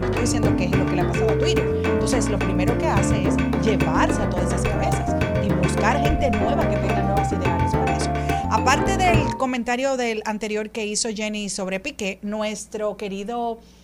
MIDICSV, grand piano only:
0, 0, Header, 1, 2, 480
1, 0, Start_track
1, 0, Key_signature, -2, "major"
1, 0, Tempo, 280374
1, 291, Time_signature, 4, 2, 24, 8
1, 19556, End_track
2, 0, Start_track
2, 0, Title_t, "Grand piano"
2, 0, Program_c, 0, 0
2, 284, Note_on_c, 0, 57, 59
2, 288, Note_on_c, 0, 58, 64
2, 291, Note_on_c, 0, 65, 69
2, 293, Note_on_c, 0, 62, 63
2, 624, Note_off_c, 0, 57, 0
2, 626, Note_off_c, 0, 58, 0
2, 627, Note_off_c, 0, 65, 0
2, 628, Note_off_c, 0, 62, 0
2, 746, Note_on_c, 0, 57, 78
2, 755, Note_on_c, 0, 58, 64
2, 756, Note_on_c, 0, 62, 71
2, 759, Note_on_c, 0, 67, 72
2, 1094, Note_off_c, 0, 57, 0
2, 1099, Note_off_c, 0, 58, 0
2, 1100, Note_off_c, 0, 62, 0
2, 1101, Note_off_c, 0, 67, 0
2, 1230, Note_on_c, 0, 58, 68
2, 1231, Note_on_c, 0, 57, 78
2, 1235, Note_on_c, 0, 62, 64
2, 1241, Note_on_c, 0, 67, 85
2, 1577, Note_off_c, 0, 57, 0
2, 1577, Note_off_c, 0, 58, 0
2, 1579, Note_off_c, 0, 62, 0
2, 1582, Note_off_c, 0, 67, 0
2, 1720, Note_on_c, 0, 58, 63
2, 1721, Note_on_c, 0, 57, 66
2, 1728, Note_on_c, 0, 62, 62
2, 1728, Note_on_c, 0, 67, 74
2, 2062, Note_off_c, 0, 57, 0
2, 2062, Note_off_c, 0, 58, 0
2, 2065, Note_off_c, 0, 62, 0
2, 2066, Note_off_c, 0, 67, 0
2, 2196, Note_on_c, 0, 55, 61
2, 2203, Note_on_c, 0, 58, 67
2, 2203, Note_on_c, 0, 62, 62
2, 2205, Note_on_c, 0, 63, 76
2, 2539, Note_off_c, 0, 55, 0
2, 2543, Note_off_c, 0, 58, 0
2, 2543, Note_off_c, 0, 62, 0
2, 2544, Note_off_c, 0, 63, 0
2, 2687, Note_on_c, 0, 55, 89
2, 2687, Note_on_c, 0, 58, 72
2, 2688, Note_on_c, 0, 62, 71
2, 2689, Note_on_c, 0, 63, 86
2, 3025, Note_off_c, 0, 55, 0
2, 3025, Note_off_c, 0, 58, 0
2, 3025, Note_off_c, 0, 62, 0
2, 3026, Note_off_c, 0, 63, 0
2, 3157, Note_on_c, 0, 56, 93
2, 3159, Note_on_c, 0, 61, 81
2, 3162, Note_on_c, 0, 57, 93
2, 3165, Note_on_c, 0, 63, 98
2, 3500, Note_off_c, 0, 56, 0
2, 3501, Note_off_c, 0, 61, 0
2, 3502, Note_off_c, 0, 57, 0
2, 3504, Note_off_c, 0, 63, 0
2, 3642, Note_on_c, 0, 57, 65
2, 3648, Note_on_c, 0, 56, 69
2, 3653, Note_on_c, 0, 61, 61
2, 3658, Note_on_c, 0, 63, 72
2, 3982, Note_off_c, 0, 57, 0
2, 3985, Note_off_c, 0, 56, 0
2, 3988, Note_off_c, 0, 61, 0
2, 3990, Note_off_c, 0, 63, 0
2, 4139, Note_on_c, 0, 53, 67
2, 4140, Note_on_c, 0, 57, 64
2, 4144, Note_on_c, 0, 62, 72
2, 4147, Note_on_c, 0, 60, 59
2, 4470, Note_off_c, 0, 53, 0
2, 4471, Note_off_c, 0, 57, 0
2, 4473, Note_off_c, 0, 62, 0
2, 4475, Note_off_c, 0, 60, 0
2, 4591, Note_on_c, 0, 53, 78
2, 4596, Note_on_c, 0, 57, 70
2, 4603, Note_on_c, 0, 60, 69
2, 4603, Note_on_c, 0, 62, 80
2, 4936, Note_off_c, 0, 53, 0
2, 4939, Note_off_c, 0, 57, 0
2, 4942, Note_off_c, 0, 60, 0
2, 4943, Note_off_c, 0, 62, 0
2, 5084, Note_on_c, 0, 57, 73
2, 5085, Note_on_c, 0, 53, 78
2, 5086, Note_on_c, 0, 60, 74
2, 5093, Note_on_c, 0, 62, 90
2, 5423, Note_off_c, 0, 53, 0
2, 5423, Note_off_c, 0, 57, 0
2, 5424, Note_off_c, 0, 60, 0
2, 5427, Note_off_c, 0, 62, 0
2, 5567, Note_on_c, 0, 57, 61
2, 5568, Note_on_c, 0, 53, 68
2, 5572, Note_on_c, 0, 60, 61
2, 5576, Note_on_c, 0, 62, 82
2, 5904, Note_off_c, 0, 57, 0
2, 5905, Note_off_c, 0, 53, 0
2, 5906, Note_off_c, 0, 60, 0
2, 5908, Note_off_c, 0, 62, 0
2, 6053, Note_on_c, 0, 60, 60
2, 6054, Note_on_c, 0, 56, 66
2, 6055, Note_on_c, 0, 53, 73
2, 6057, Note_on_c, 0, 62, 71
2, 6387, Note_off_c, 0, 53, 0
2, 6387, Note_off_c, 0, 56, 0
2, 6387, Note_off_c, 0, 60, 0
2, 6389, Note_off_c, 0, 62, 0
2, 6525, Note_on_c, 0, 53, 71
2, 6526, Note_on_c, 0, 60, 67
2, 6527, Note_on_c, 0, 56, 64
2, 6531, Note_on_c, 0, 62, 75
2, 6862, Note_off_c, 0, 53, 0
2, 6863, Note_off_c, 0, 56, 0
2, 6863, Note_off_c, 0, 60, 0
2, 6866, Note_off_c, 0, 62, 0
2, 6994, Note_on_c, 0, 53, 95
2, 6994, Note_on_c, 0, 59, 91
2, 6998, Note_on_c, 0, 56, 91
2, 7005, Note_on_c, 0, 62, 98
2, 7337, Note_off_c, 0, 53, 0
2, 7337, Note_off_c, 0, 59, 0
2, 7339, Note_off_c, 0, 56, 0
2, 7342, Note_off_c, 0, 62, 0
2, 7484, Note_on_c, 0, 53, 76
2, 7486, Note_on_c, 0, 56, 71
2, 7487, Note_on_c, 0, 59, 73
2, 7488, Note_on_c, 0, 62, 88
2, 7822, Note_off_c, 0, 53, 0
2, 7823, Note_off_c, 0, 56, 0
2, 7823, Note_off_c, 0, 59, 0
2, 7823, Note_off_c, 0, 62, 0
2, 8092, Note_on_c, 0, 55, 70
2, 8093, Note_on_c, 0, 51, 79
2, 8100, Note_on_c, 0, 62, 85
2, 8101, Note_on_c, 0, 58, 67
2, 8510, Note_off_c, 0, 51, 0
2, 8510, Note_off_c, 0, 55, 0
2, 8513, Note_off_c, 0, 62, 0
2, 8514, Note_off_c, 0, 58, 0
2, 8677, Note_on_c, 0, 51, 80
2, 8683, Note_on_c, 0, 58, 69
2, 8684, Note_on_c, 0, 55, 69
2, 8693, Note_on_c, 0, 63, 82
2, 8850, Note_off_c, 0, 51, 0
2, 8853, Note_off_c, 0, 58, 0
2, 8854, Note_off_c, 0, 55, 0
2, 8858, Note_off_c, 0, 63, 0
2, 8924, Note_on_c, 0, 57, 69
2, 8926, Note_on_c, 0, 55, 75
2, 8927, Note_on_c, 0, 63, 80
2, 8929, Note_on_c, 0, 60, 60
2, 9261, Note_off_c, 0, 57, 0
2, 9262, Note_off_c, 0, 55, 0
2, 9263, Note_off_c, 0, 63, 0
2, 9264, Note_off_c, 0, 60, 0
2, 9410, Note_on_c, 0, 55, 78
2, 9412, Note_on_c, 0, 57, 68
2, 9412, Note_on_c, 0, 60, 75
2, 9414, Note_on_c, 0, 63, 89
2, 9576, Note_off_c, 0, 55, 0
2, 9577, Note_off_c, 0, 57, 0
2, 9577, Note_off_c, 0, 60, 0
2, 9578, Note_off_c, 0, 63, 0
2, 9660, Note_on_c, 0, 55, 79
2, 9663, Note_on_c, 0, 60, 78
2, 9664, Note_on_c, 0, 57, 69
2, 9664, Note_on_c, 0, 65, 86
2, 9864, Note_off_c, 0, 60, 0
2, 9864, Note_off_c, 0, 65, 0
2, 9865, Note_off_c, 0, 57, 0
2, 9889, Note_on_c, 0, 60, 66
2, 9890, Note_on_c, 0, 57, 70
2, 9890, Note_on_c, 0, 65, 79
2, 9893, Note_off_c, 0, 55, 0
2, 9893, Note_on_c, 0, 62, 68
2, 10656, Note_off_c, 0, 60, 0
2, 10656, Note_off_c, 0, 65, 0
2, 10657, Note_off_c, 0, 57, 0
2, 10658, Note_off_c, 0, 62, 0
2, 10966, Note_on_c, 0, 63, 85
2, 10967, Note_on_c, 0, 60, 83
2, 10967, Note_on_c, 0, 67, 106
2, 10968, Note_on_c, 0, 57, 90
2, 11134, Note_off_c, 0, 63, 0
2, 11135, Note_off_c, 0, 57, 0
2, 11135, Note_off_c, 0, 60, 0
2, 11135, Note_off_c, 0, 67, 0
2, 11209, Note_on_c, 0, 57, 80
2, 11214, Note_on_c, 0, 63, 72
2, 11217, Note_on_c, 0, 60, 70
2, 11220, Note_on_c, 0, 67, 87
2, 11544, Note_off_c, 0, 57, 0
2, 11546, Note_off_c, 0, 63, 0
2, 11548, Note_off_c, 0, 60, 0
2, 11549, Note_off_c, 0, 67, 0
2, 11681, Note_on_c, 0, 57, 81
2, 11685, Note_on_c, 0, 60, 71
2, 11685, Note_on_c, 0, 63, 76
2, 11687, Note_on_c, 0, 67, 91
2, 11804, Note_off_c, 0, 57, 0
2, 11806, Note_off_c, 0, 60, 0
2, 11806, Note_off_c, 0, 63, 0
2, 11807, Note_off_c, 0, 67, 0
2, 11917, Note_on_c, 0, 58, 82
2, 11920, Note_on_c, 0, 62, 69
2, 11923, Note_on_c, 0, 63, 73
2, 11924, Note_on_c, 0, 67, 83
2, 12342, Note_off_c, 0, 58, 0
2, 12344, Note_off_c, 0, 62, 0
2, 12345, Note_off_c, 0, 63, 0
2, 12345, Note_off_c, 0, 67, 0
2, 12515, Note_on_c, 0, 58, 73
2, 12516, Note_on_c, 0, 63, 75
2, 12520, Note_on_c, 0, 62, 74
2, 12530, Note_on_c, 0, 67, 91
2, 12689, Note_off_c, 0, 58, 0
2, 12690, Note_off_c, 0, 63, 0
2, 12692, Note_off_c, 0, 62, 0
2, 12697, Note_off_c, 0, 67, 0
2, 12755, Note_on_c, 0, 57, 70
2, 12755, Note_on_c, 0, 60, 65
2, 12762, Note_on_c, 0, 67, 80
2, 12765, Note_on_c, 0, 63, 65
2, 13097, Note_off_c, 0, 57, 0
2, 13097, Note_off_c, 0, 60, 0
2, 13101, Note_off_c, 0, 67, 0
2, 13102, Note_off_c, 0, 63, 0
2, 13227, Note_on_c, 0, 57, 77
2, 13228, Note_on_c, 0, 60, 69
2, 13237, Note_on_c, 0, 69, 85
2, 13238, Note_on_c, 0, 63, 70
2, 13405, Note_off_c, 0, 57, 0
2, 13405, Note_off_c, 0, 60, 0
2, 13410, Note_off_c, 0, 69, 0
2, 13411, Note_off_c, 0, 63, 0
2, 13470, Note_on_c, 0, 57, 80
2, 13480, Note_on_c, 0, 60, 71
2, 13480, Note_on_c, 0, 67, 84
2, 13481, Note_on_c, 0, 63, 72
2, 13683, Note_off_c, 0, 57, 0
2, 13688, Note_off_c, 0, 60, 0
2, 13709, Note_on_c, 0, 57, 77
2, 13714, Note_on_c, 0, 60, 70
2, 13716, Note_on_c, 0, 62, 71
2, 13721, Note_on_c, 0, 65, 72
2, 13723, Note_off_c, 0, 67, 0
2, 13724, Note_off_c, 0, 63, 0
2, 14486, Note_off_c, 0, 57, 0
2, 14489, Note_off_c, 0, 60, 0
2, 14490, Note_off_c, 0, 62, 0
2, 14492, Note_off_c, 0, 65, 0
2, 14808, Note_on_c, 0, 57, 75
2, 14809, Note_on_c, 0, 60, 69
2, 14811, Note_on_c, 0, 63, 67
2, 14816, Note_on_c, 0, 67, 87
2, 14976, Note_off_c, 0, 57, 0
2, 14976, Note_off_c, 0, 60, 0
2, 14977, Note_off_c, 0, 63, 0
2, 14980, Note_off_c, 0, 67, 0
2, 15040, Note_on_c, 0, 57, 91
2, 15046, Note_on_c, 0, 60, 86
2, 15047, Note_on_c, 0, 63, 82
2, 15051, Note_on_c, 0, 67, 108
2, 15380, Note_off_c, 0, 57, 0
2, 15383, Note_off_c, 0, 60, 0
2, 15383, Note_off_c, 0, 63, 0
2, 15385, Note_off_c, 0, 67, 0
2, 15520, Note_on_c, 0, 57, 99
2, 15524, Note_on_c, 0, 60, 80
2, 15527, Note_on_c, 0, 69, 100
2, 15528, Note_on_c, 0, 63, 84
2, 15612, Note_off_c, 0, 60, 0
2, 15620, Note_off_c, 0, 57, 0
2, 15637, Note_on_c, 0, 60, 63
2, 15645, Note_on_c, 0, 57, 75
2, 15645, Note_on_c, 0, 65, 79
2, 15647, Note_off_c, 0, 69, 0
2, 15648, Note_off_c, 0, 63, 0
2, 15648, Note_on_c, 0, 62, 68
2, 15865, Note_off_c, 0, 60, 0
2, 15869, Note_off_c, 0, 65, 0
2, 15870, Note_off_c, 0, 57, 0
2, 15871, Note_off_c, 0, 62, 0
2, 19556, End_track
0, 0, End_of_file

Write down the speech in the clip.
No estoy diciendo que es lo que le ha pasado a Twitter. Entonces, lo primero que hace es llevarse a todas esas cabezas y buscar gente nueva que tenga nuevas ideales para eso. Aparte del comentario del anterior que hizo Jenny sobre Piqué, nuestro querido